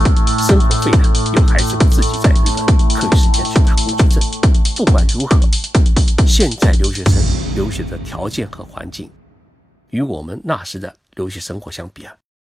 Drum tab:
CC |----------------|----------------|----------------|----------------|
HH |xxoxxxoxxxoxxxox|xxoxxxoxxxoxxxoo|xxoxxxoxxxoxxxox|xxoxxxoxxxoxxxoo|
FT |----------------|----------------|----------------|----------------|
BD |o---o---o---o---|o---o---o---o---|o---o---o---o---|o---o-o-o---o---|

CC |x---------------|----------------|
HH |----------------|----------------|
FT |o---------------|----------------|
BD |o---------------|----------------|